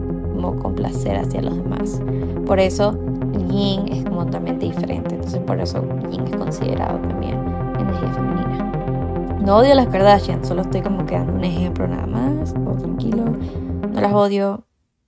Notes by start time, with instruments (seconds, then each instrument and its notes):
Already playing: sub bass F1, analog synth pad F3 C4 G#4
0.10 analog synth bass F3
0.24 analog synth bass F2
0.38 analog synth bass F2
0.52 analog synth bass C3
0.66 analog synth bass F2
0.80 analog synth bass C3
0.95 analog synth bass C3
1.09 analog synth bass F2
1.23 analog synth bass C3
1.37 analog synth bass C3
1.51 analog synth bass F3
1.65 analog synth bass C3
1.80 analog synth bass G#3
1.94 analog synth bass C3
2.08 analog synth bass C3
2.22 analog synth bass F2
2.36 analog synth bass F3
2.50 analog synth bass F2
2.64 analog synth bass F2
2.79 analog synth bass C3
2.93 analog synth bass F2
3.07 analog synth bass C3
3.21 analog synth bass C3
3.35 analog synth bass F2
3.49 analog synth bass C3
3.63 analog synth bass C3
3.78 analog synth bass F3
3.92 analog synth bass C3
4.06 analog synth bass G#3
4.20 analog synth bass C3
4.34 analog synth bass F3
4.49 analog synth bass C4
4.63 analog synth bass G#2
4.77 analog synth bass F3
4.91 analog synth bass F2
5.05 analog synth bass F3
5.19 sub bass F1, analog synth bass F2, analog synth pad G4
5.33 analog synth bass C3
5.48 analog synth bass C3
5.62 analog synth bass F2
5.76 analog synth bass C3
5.90 analog synth bass C3
6.04 analog synth bass F3
6.18 analog synth bass C3
6.33 analog synth bass G#3
6.47 analog synth bass D#3
6.61 analog synth bass C3
6.75 analog synth bass F2
6.89 analog synth bass F3
7.03 analog synth bass F2
7.18 analog synth bass F2
7.32 analog synth bass C3
7.46 analog synth bass F2
7.60 analog synth bass C3
7.74 analog synth bass C3
7.89 analog synth bass F2
8.03 analog synth bass C3
8.17 analog synth bass C3
8.31 analog synth bass F3
8.45 analog synth bass C3
8.59 analog synth bass G#3
8.73 analog synth bass D#3
8.87 analog synth bass C3
9.02 analog synth bass F2
9.16 analog synth bass F3
9.30 analog synth bass F2
9.44 analog synth bass F2
9.58 analog synth bass C3
9.72 analog synth bass F2
9.87 analog synth bass C3
10.01 analog synth bass C3
10.15 analog synth bass F2
10.29 analog synth bass C3
10.43 analog synth bass C3
10.57 analog synth bass F3
10.71 analog synth bass C3
10.86 analog synth bass G#3
11.00 analog synth bass D#3
11.14 analog synth bass C3
11.28 analog synth bass F2
11.42 analog synth bass F3
11.56 analog synth bass F2
11.70 analog synth bass F2
11.84 analog synth bass C3
11.99 analog synth bass F2
12.13 analog synth bass C3
12.27 analog synth bass C3
12.41 analog synth bass F2
12.56 analog synth bass C3
12.70 analog synth bass C3
12.84 analog synth bass F3
12.98 analog synth bass C3
13.12 analog synth bass G#3
13.26 analog synth bass D#3
13.41 analog synth bass F2
13.55 analog synth bass F2
13.69 analog synth bass F2
13.83 analog synth bass G#3
13.97 analog synth bass C4
14.11 analog synth bass C3